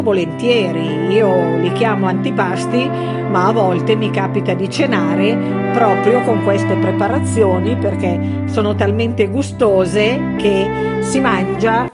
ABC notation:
X:1
M:3/4
L:1/16
Q:1/4=76
K:C
V:1 name="Cello"
E4 A4 G2 F2- | F8- F2 z2 | D4 G4 E4 | E4 D4 z4 |
E4 A4 G2 F2 |]
V:2 name="Cello"
C8 C4 | D12 | D4 D8 | C4 C4 B,3 z |
z2 C4 C4 C2 |]
V:3 name="Cello" clef=bass
G,8 G,4 | A,12 | G,4 G,8 | G,4 G,4 G,3 z |
z2 G,4 G,4 G,2 |]
V:4 name="Cello" clef=bass
C,12 | C,12 | B,,8 A,,4 | G,,8 G,,3 z |
C,,4 C,,4 C,,4 |]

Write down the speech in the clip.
volentieri. Io li chiamo antipasti, ma a volte mi capita di cenare proprio con queste preparazioni perché sono talmente gustose che si mangia